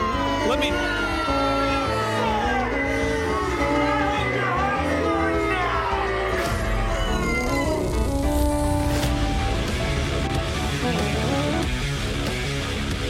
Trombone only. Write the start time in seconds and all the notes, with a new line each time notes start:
Already playing: A3
0.13 C#4
0.40 D4
1.28 C#4
1.86 A3
2.44 B3
2.71 C#4
3.60 D4
4.17 B3
4.75 D4
5.03 E4
7.08 A3
7.23 A#3
7.35 B3
7.49 C#4
7.65 D#4
7.81 F#3
7.93 A3
8.07 C#4
8.24 D4
10.82 B3
10.95 G#3
11.12 A3
11.28 C#4
11.40 D4
11.54 E4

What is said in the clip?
Let me.